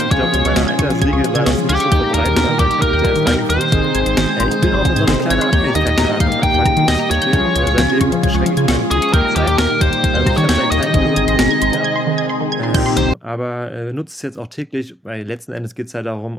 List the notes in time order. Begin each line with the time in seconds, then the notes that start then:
Already playing: C5
0.00 G6, closed hi-hat
0.11 C#2 C#3 F3 G#3 C#4 F4 G#4 C#5, kick, closed hi-hat
0.23 F3
0.34 C#2 G#6, closed hi-hat
0.45 C#2 C#6, closed hi-hat
0.56 C#2 F3, snare, closed hi-hat
0.68 G#6
0.79 C#2 C#6, kick, closed hi-hat
0.90 F3, closed hi-hat
1.02 G#6, kick, closed hi-hat
1.13 C#2 C#6
1.24 F3, closed hi-hat
1.35 C#3 G#6, closed hi-hat
1.46 C#2 C#6, snare, closed hi-hat
1.58 F3
1.69 C#2 G4 G#6, closed hi-hat
1.80 C#6, closed hi-hat
1.92 D#2 A#2 D#3 G3 A#3 D#4 G4 G6, kick, closed hi-hat
2.03 A#5
2.14 D#2 D#3 A#4, closed hi-hat
2.26 D#2, closed hi-hat
2.37 D#2 A#5, snare, closed hi-hat
2.48 D#3
2.59 D#2 G4 G6, kick, closed hi-hat
2.71 closed hi-hat
2.82 A#4, kick, closed hi-hat
2.93 D#2 G6
3.05 A#5, kick, closed hi-hat
3.16 D#3, closed hi-hat
3.27 D#2 A#4 G6, snare, closed hi-hat
3.38 A#5
3.50 D#2 D#3 C5, closed hi-hat
3.61 G6, closed hi-hat
3.72 G#1 C3 G#3 C4 D#4 G#4, kick, closed hi-hat
3.84 D#3
3.95 G#1 G#6, closed hi-hat
4.06 G#1 C6, closed hi-hat
4.17 G#1 D#3, snare, closed hi-hat
4.29 G#6
4.40 G#1 C6, closed hi-hat
4.51 D#3, closed hi-hat
4.63 G#6, kick, closed hi-hat
4.74 G#1 C6
4.85 D#3, kick, closed hi-hat
4.96 G#2 G#6, closed hi-hat
5.08 G#1 C6, snare, closed hi-hat
5.19 D#3
5.30 G#1 C#5 G#6, closed hi-hat
5.41 C6, closed hi-hat
5.53 D#2 A#2 D#3 G3 A#3 D#4 G4 G6, kick, closed hi-hat
5.64 A#5
5.75 D#2 D#3 D#5, closed hi-hat
5.87 D#2, closed hi-hat
5.98 D#2 A#5, snare, closed hi-hat
6.09 D#3
6.20 D#2 F5 G6, kick, closed hi-hat
6.32 closed hi-hat
6.43 G5, kick, closed hi-hat
6.54 D#2 G6
6.66 A#5, kick, closed hi-hat
6.77 D#3, closed hi-hat
6.88 D#2 D#5 G6, snare, closed hi-hat
6.99 A#5
7.11 D#2 D#3 C#5, closed hi-hat
7.22 G6, closed hi-hat
7.33 C#2 C#3 F3 G#3 C#4 F4 G#4, kick, closed hi-hat
7.45 F3
7.56 C#2 G#6, closed hi-hat
7.67 C#2 C#6, closed hi-hat
7.78 C#2 F3, snare, closed hi-hat
7.90 G#6
8.01 C#2 C#6, kick, closed hi-hat
8.12 F3, closed hi-hat
8.23 G#6, kick, closed hi-hat
8.35 C#2 C#6
8.46 F3, closed hi-hat
8.57 C#3 G#6, closed hi-hat
8.68 C#2 C#6, snare, closed hi-hat
8.80 F3
8.91 C#2 G#4 G#6, closed hi-hat
9.02 C#6, closed hi-hat
9.13 D#2 A#2 D#3 G3 A#3 D#4 G4 A#4 G6, kick, closed hi-hat
9.25 A#5
9.36 D#2 D#3 G4, closed hi-hat
9.47 D#2 G4, closed hi-hat
9.58 D#2 A#4 A#5, snare, closed hi-hat
9.70 D#3
9.81 D#2 C5 G6, kick, closed hi-hat
9.93 closed hi-hat
10.04 kick, closed hi-hat
10.15 D#2 G6
10.26 A#5, kick, closed hi-hat
10.37 D#3 C#5, closed hi-hat
10.49 D#2 G6, snare, closed hi-hat
10.60 A#5
10.71 D#2 D#3 D#5, closed hi-hat
10.83 G6, closed hi-hat
10.94 G#1 C3 G#3 C4 D#4 G#4, kick, closed hi-hat
11.05 D#3
11.16 G#1 G#6, closed hi-hat
11.28 G#1 C6, closed hi-hat
11.39 G#1 D#3, snare, closed hi-hat
11.51 G#6
11.62 G#1 C6, closed hi-hat
11.73 D#3, closed hi-hat
11.84 G#6
11.96 C6
12.07 D#3
12.18 G#6
12.29 C6
12.41 D#3
12.52 G#6
12.63 C6
12.74 C2 C3 D#3 G3 C4 D#4 G4 G6, kick, closed hi-hat, crash
12.86 C6
12.97 C2 D#3 C5, closed hi-hat
13.08 C2